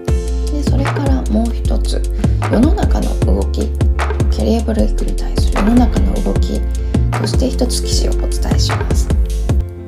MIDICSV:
0, 0, Header, 1, 3, 480
1, 0, Start_track
1, 0, Tempo, 392157
1, 100, Time_signature, 4, 2, 24, 8
1, 11759, End_track
2, 0, Start_track
2, 0, Title_t, "808-style bass"
2, 0, Program_c, 0, 38
2, 100, Note_on_c, 0, 34, 117
2, 791, Note_off_c, 0, 34, 0
2, 820, Note_on_c, 0, 46, 107
2, 1281, Note_off_c, 0, 46, 0
2, 1300, Note_on_c, 0, 34, 104
2, 1991, Note_off_c, 0, 34, 0
2, 2021, Note_on_c, 0, 32, 116
2, 2712, Note_off_c, 0, 32, 0
2, 2740, Note_on_c, 0, 44, 109
2, 3101, Note_on_c, 0, 30, 100
2, 3119, Note_off_c, 0, 44, 0
2, 3215, Note_off_c, 0, 30, 0
2, 3221, Note_on_c, 0, 32, 104
2, 3451, Note_off_c, 0, 32, 0
2, 3460, Note_on_c, 0, 32, 115
2, 3921, Note_off_c, 0, 32, 0
2, 3940, Note_on_c, 0, 37, 117
2, 4632, Note_off_c, 0, 37, 0
2, 4661, Note_on_c, 0, 37, 109
2, 5121, Note_off_c, 0, 37, 0
2, 5141, Note_on_c, 0, 37, 103
2, 5832, Note_off_c, 0, 37, 0
2, 5861, Note_on_c, 0, 27, 119
2, 6552, Note_off_c, 0, 27, 0
2, 6581, Note_on_c, 0, 27, 107
2, 7041, Note_off_c, 0, 27, 0
2, 7061, Note_on_c, 0, 27, 107
2, 7291, Note_off_c, 0, 27, 0
2, 7300, Note_on_c, 0, 27, 109
2, 7761, Note_off_c, 0, 27, 0
2, 7780, Note_on_c, 0, 34, 116
2, 8472, Note_off_c, 0, 34, 0
2, 8500, Note_on_c, 0, 46, 110
2, 8961, Note_off_c, 0, 46, 0
2, 8981, Note_on_c, 0, 34, 98
2, 9672, Note_off_c, 0, 34, 0
2, 9700, Note_on_c, 0, 32, 119
2, 10392, Note_off_c, 0, 32, 0
2, 10419, Note_on_c, 0, 44, 109
2, 10781, Note_on_c, 0, 30, 102
2, 10799, Note_off_c, 0, 44, 0
2, 10895, Note_off_c, 0, 30, 0
2, 10900, Note_on_c, 0, 32, 102
2, 11131, Note_off_c, 0, 32, 0
2, 11141, Note_on_c, 0, 32, 112
2, 11601, Note_off_c, 0, 32, 0
2, 11620, Note_on_c, 0, 37, 114
2, 11759, Note_off_c, 0, 37, 0
2, 11759, End_track
3, 0, Start_track
3, 0, Title_t, "Drums"
3, 100, Note_on_c, 9, 36, 116
3, 100, Note_on_c, 9, 42, 81
3, 100, Note_on_c, 9, 49, 99
3, 223, Note_off_c, 9, 36, 0
3, 223, Note_off_c, 9, 42, 0
3, 223, Note_off_c, 9, 49, 0
3, 340, Note_on_c, 9, 42, 83
3, 462, Note_off_c, 9, 42, 0
3, 580, Note_on_c, 9, 42, 82
3, 702, Note_off_c, 9, 42, 0
3, 819, Note_on_c, 9, 36, 98
3, 820, Note_on_c, 9, 42, 74
3, 942, Note_off_c, 9, 36, 0
3, 943, Note_off_c, 9, 42, 0
3, 1059, Note_on_c, 9, 39, 119
3, 1060, Note_on_c, 9, 42, 77
3, 1180, Note_on_c, 9, 37, 94
3, 1182, Note_off_c, 9, 39, 0
3, 1182, Note_off_c, 9, 42, 0
3, 1300, Note_on_c, 9, 42, 86
3, 1301, Note_on_c, 9, 36, 91
3, 1303, Note_off_c, 9, 37, 0
3, 1423, Note_off_c, 9, 36, 0
3, 1423, Note_off_c, 9, 42, 0
3, 1540, Note_on_c, 9, 42, 78
3, 1662, Note_off_c, 9, 42, 0
3, 1780, Note_on_c, 9, 42, 85
3, 1902, Note_off_c, 9, 42, 0
3, 2020, Note_on_c, 9, 42, 78
3, 2143, Note_off_c, 9, 42, 0
3, 2260, Note_on_c, 9, 42, 81
3, 2382, Note_off_c, 9, 42, 0
3, 2500, Note_on_c, 9, 42, 77
3, 2622, Note_off_c, 9, 42, 0
3, 2740, Note_on_c, 9, 36, 97
3, 2740, Note_on_c, 9, 42, 76
3, 2862, Note_off_c, 9, 36, 0
3, 2862, Note_off_c, 9, 42, 0
3, 2979, Note_on_c, 9, 39, 113
3, 2979, Note_on_c, 9, 42, 76
3, 3099, Note_on_c, 9, 37, 95
3, 3101, Note_off_c, 9, 39, 0
3, 3102, Note_off_c, 9, 42, 0
3, 3220, Note_on_c, 9, 42, 82
3, 3221, Note_on_c, 9, 36, 96
3, 3222, Note_off_c, 9, 37, 0
3, 3342, Note_off_c, 9, 42, 0
3, 3343, Note_off_c, 9, 36, 0
3, 3460, Note_on_c, 9, 36, 102
3, 3460, Note_on_c, 9, 42, 80
3, 3582, Note_off_c, 9, 42, 0
3, 3583, Note_off_c, 9, 36, 0
3, 3700, Note_on_c, 9, 46, 81
3, 3823, Note_off_c, 9, 46, 0
3, 3940, Note_on_c, 9, 42, 81
3, 3941, Note_on_c, 9, 36, 114
3, 4063, Note_off_c, 9, 36, 0
3, 4063, Note_off_c, 9, 42, 0
3, 4181, Note_on_c, 9, 42, 79
3, 4303, Note_off_c, 9, 42, 0
3, 4421, Note_on_c, 9, 42, 83
3, 4543, Note_off_c, 9, 42, 0
3, 4660, Note_on_c, 9, 36, 97
3, 4660, Note_on_c, 9, 42, 73
3, 4783, Note_off_c, 9, 36, 0
3, 4783, Note_off_c, 9, 42, 0
3, 4900, Note_on_c, 9, 39, 118
3, 4901, Note_on_c, 9, 42, 77
3, 5021, Note_on_c, 9, 37, 88
3, 5022, Note_off_c, 9, 39, 0
3, 5023, Note_off_c, 9, 42, 0
3, 5140, Note_on_c, 9, 42, 82
3, 5141, Note_on_c, 9, 36, 93
3, 5143, Note_off_c, 9, 37, 0
3, 5263, Note_off_c, 9, 42, 0
3, 5264, Note_off_c, 9, 36, 0
3, 5381, Note_on_c, 9, 42, 78
3, 5503, Note_off_c, 9, 42, 0
3, 5621, Note_on_c, 9, 42, 80
3, 5743, Note_off_c, 9, 42, 0
3, 5861, Note_on_c, 9, 42, 77
3, 5983, Note_off_c, 9, 42, 0
3, 6101, Note_on_c, 9, 42, 67
3, 6221, Note_off_c, 9, 42, 0
3, 6221, Note_on_c, 9, 42, 67
3, 6341, Note_off_c, 9, 42, 0
3, 6341, Note_on_c, 9, 42, 78
3, 6464, Note_off_c, 9, 42, 0
3, 6580, Note_on_c, 9, 36, 101
3, 6581, Note_on_c, 9, 42, 46
3, 6641, Note_off_c, 9, 42, 0
3, 6641, Note_on_c, 9, 42, 55
3, 6701, Note_off_c, 9, 42, 0
3, 6701, Note_on_c, 9, 42, 65
3, 6703, Note_off_c, 9, 36, 0
3, 6761, Note_off_c, 9, 42, 0
3, 6761, Note_on_c, 9, 42, 75
3, 6819, Note_on_c, 9, 39, 118
3, 6820, Note_off_c, 9, 42, 0
3, 6820, Note_on_c, 9, 42, 75
3, 6940, Note_on_c, 9, 37, 93
3, 6942, Note_off_c, 9, 39, 0
3, 6943, Note_off_c, 9, 42, 0
3, 7061, Note_on_c, 9, 36, 95
3, 7061, Note_on_c, 9, 42, 84
3, 7063, Note_off_c, 9, 37, 0
3, 7183, Note_off_c, 9, 42, 0
3, 7184, Note_off_c, 9, 36, 0
3, 7300, Note_on_c, 9, 42, 77
3, 7301, Note_on_c, 9, 36, 105
3, 7422, Note_off_c, 9, 42, 0
3, 7423, Note_off_c, 9, 36, 0
3, 7540, Note_on_c, 9, 46, 80
3, 7662, Note_off_c, 9, 46, 0
3, 7780, Note_on_c, 9, 42, 78
3, 7781, Note_on_c, 9, 36, 113
3, 7902, Note_off_c, 9, 42, 0
3, 7903, Note_off_c, 9, 36, 0
3, 8020, Note_on_c, 9, 42, 79
3, 8142, Note_off_c, 9, 42, 0
3, 8259, Note_on_c, 9, 42, 81
3, 8382, Note_off_c, 9, 42, 0
3, 8500, Note_on_c, 9, 36, 100
3, 8500, Note_on_c, 9, 42, 72
3, 8622, Note_off_c, 9, 36, 0
3, 8622, Note_off_c, 9, 42, 0
3, 8739, Note_on_c, 9, 39, 113
3, 8740, Note_on_c, 9, 42, 80
3, 8859, Note_on_c, 9, 37, 94
3, 8862, Note_off_c, 9, 39, 0
3, 8862, Note_off_c, 9, 42, 0
3, 8980, Note_on_c, 9, 36, 94
3, 8980, Note_on_c, 9, 42, 84
3, 8981, Note_off_c, 9, 37, 0
3, 9102, Note_off_c, 9, 42, 0
3, 9103, Note_off_c, 9, 36, 0
3, 9220, Note_on_c, 9, 42, 78
3, 9342, Note_off_c, 9, 42, 0
3, 9460, Note_on_c, 9, 42, 83
3, 9582, Note_off_c, 9, 42, 0
3, 9699, Note_on_c, 9, 42, 77
3, 9822, Note_off_c, 9, 42, 0
3, 9940, Note_on_c, 9, 42, 78
3, 10062, Note_off_c, 9, 42, 0
3, 10179, Note_on_c, 9, 42, 79
3, 10302, Note_off_c, 9, 42, 0
3, 10419, Note_on_c, 9, 36, 102
3, 10419, Note_on_c, 9, 42, 72
3, 10541, Note_off_c, 9, 42, 0
3, 10542, Note_off_c, 9, 36, 0
3, 10659, Note_on_c, 9, 39, 116
3, 10659, Note_on_c, 9, 42, 77
3, 10779, Note_on_c, 9, 37, 90
3, 10781, Note_off_c, 9, 39, 0
3, 10782, Note_off_c, 9, 42, 0
3, 10900, Note_on_c, 9, 36, 99
3, 10900, Note_on_c, 9, 42, 84
3, 10901, Note_off_c, 9, 37, 0
3, 11022, Note_off_c, 9, 42, 0
3, 11023, Note_off_c, 9, 36, 0
3, 11140, Note_on_c, 9, 36, 103
3, 11140, Note_on_c, 9, 42, 79
3, 11263, Note_off_c, 9, 36, 0
3, 11263, Note_off_c, 9, 42, 0
3, 11380, Note_on_c, 9, 46, 80
3, 11502, Note_off_c, 9, 46, 0
3, 11619, Note_on_c, 9, 42, 81
3, 11620, Note_on_c, 9, 36, 118
3, 11742, Note_off_c, 9, 36, 0
3, 11742, Note_off_c, 9, 42, 0
3, 11759, End_track
0, 0, End_of_file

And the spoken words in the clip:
でそれからもう一つ。世の中の動きキャリアブレイクに対する世の中の動きとして一つ記事をお伝えします。